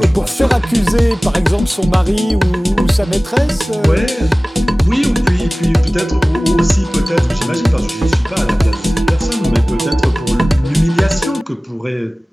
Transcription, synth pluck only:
\new Staff \with { instrumentName = "Synth pluck" } { \clef bass \time 4/4 \key c \lydian \tempo 4 = 126 e16 r8 b16 r16 e16 r8 b16 r16 e16 r8 b16 r16 e16 | r8 b16 r16 e16 r8 b16 r16 e16 r8 b16 r16 e16 r16 | r16 b16 r16 e16 r8 b16 r16 e16 r8 b16 r16 e16 r8 | b16 r16 e16 r8 b16 r16 e16 r8 fis16 r16 b,16 r16 b,16 e16 |
e16 r8 e16 r16 e16 r8 e16 r16 e16 r8 e16 r16 e16 | r8 e16 r16 e16 r8 e16 r16 e16 r8 e16 r16 e16 r16 | }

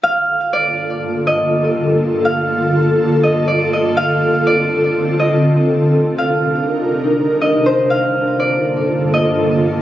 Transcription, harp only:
\new Staff \with { instrumentName = "Harp" } { \time 4/4 \key g \minor \tempo 4 = 122 f''4 d''4. ees''8 r4 | r8 f''8 r4. ees''8 d''8 ees''8 | f''4 d''4. ees''8 r4 | r8 f''8 r2 ees''8 c''8 |
f''4 d''4. ees''8 r4 | }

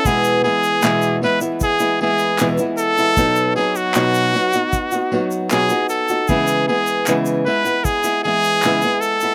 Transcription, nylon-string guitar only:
\new Staff \with { instrumentName = "Nylon-string guitar" } { \time 4/4 \key e \major \tempo 4 = 77 <e, b, e gis b e'>8 <e gis b e'>8 <e, b, e gis b e'>8 <e gis b e'>16 <e gis b e'>8 <e gis b e'>16 <e gis b e'>8 <e, b, e gis b e'>16 <e gis b e'>8 <e gis b e'>16 | <b, fis b dis' fis'>8 <fis b dis' fis'>8 <b, fis b dis' fis'>8 <fis b dis' fis'>16 <b dis' fis'>8 <b dis' fis'>16 <fis b dis' fis'>8 <b, fis b dis' fis'>16 <b dis' fis'>8 <b dis' fis'>16 | <cis e gis b e'>8 <e gis b e'>8 <cis e gis b e'>8 <e gis b e'>16 <gis b e'>8 <gis b e'>16 <e gis b e'>8 <cis e gis b e'>16 <gis b>8 <gis b e'>16 | }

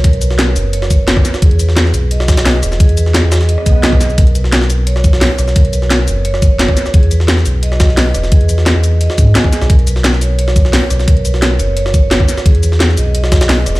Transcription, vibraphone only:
\new Staff \with { instrumentName = "Vibraphone" } { \time 4/4 \key b \major \tempo 4 = 174 ais'8 b'8 r4 cis''8 cis''8 b'8 r8 | gis'8 b'8 r4 dis''8 dis''8 b'8 r8 | gis'8 b'8 r4 dis''8 dis''16 r16 b'8 r8 | ais'8 b'8 r4 cis''8 cis''8 b'8 r8 |
ais'8 b'8 r4 cis''8 cis''8 b'8 r8 | gis'8 b'8 r4 dis''8 dis''8 b'8 r8 | gis'8 b'8 r4 dis''8 r8 gis''8 gis'8 | ais'8 b'8 r8 cis''8 cis''8 r8 b'8 r8 |
ais'8 b'8 r8 cis''8 cis''8 cis''8 b'8 r8 | gis'8 b'8 r8 dis''8 dis''8 r8 b'8 r8 | }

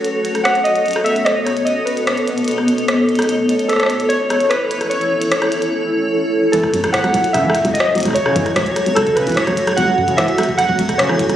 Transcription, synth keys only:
\new Staff \with { instrumentName = "Synth keys" } { \time 4/4 \key fis \dorian \tempo 4 = 148 r4 fis''8 dis''4 e''8 dis''8 cis''8 | dis''8 b'2 r4. | r4 a'4 cis''4 b'4 | cis''2 r2 |
a'4 fis''4 e''4 dis''4 | cis''2 a'8 b'8 cis''4 | fis''4 e''4 fis''4 cis''4 | }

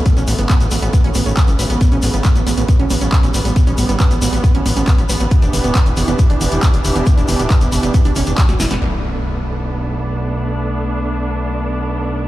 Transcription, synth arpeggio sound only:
\new Staff \with { instrumentName = "Synth arpeggio sound" } { \time 4/4 \key b \minor \tempo 4 = 137 b16 cis'16 b16 b16 b16 b16 b16 b16 b16 cis'16 b16 cis'16 b16 cis'16 b'16 b16 | b16 cis'16 b16 b16 b16 b16 b16 b16 b16 cis'16 b16 cis'16 b16 cis'16 b'16 b16 | b16 cis'16 b16 b16 b16 b16 b16 b16 b16 cis'16 b16 cis'16 b16 cis'16 b'16 b16 | b16 d'16 b16 b16 b16 b16 b16 b16 b16 d'16 b16 d'16 b16 d'16 b'16 b16 |
b16 d'16 b16 b16 b16 b16 b16 b16 b16 d'16 cis'16 d'16 fis16 fis'16 e'16 b16 | r1 | r1 | }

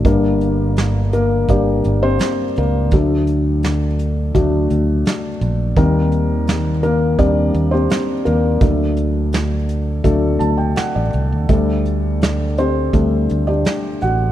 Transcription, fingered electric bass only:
\new Staff \with { instrumentName = "Fingered electric bass" } { \clef bass \time 4/4 \key g \minor \tempo 4 = 84 g,,2 g,,8 g,,8 r8 cis,8 | d,2 d,8 d,8 r8 bes,,8 | ees,2 ees,8 ees,8 r8 ees,8 | d,2 d,8 d,8 r16 a,,16 c,16 d,16 |
d,2 d,8 d,8 r8 a,,8 | }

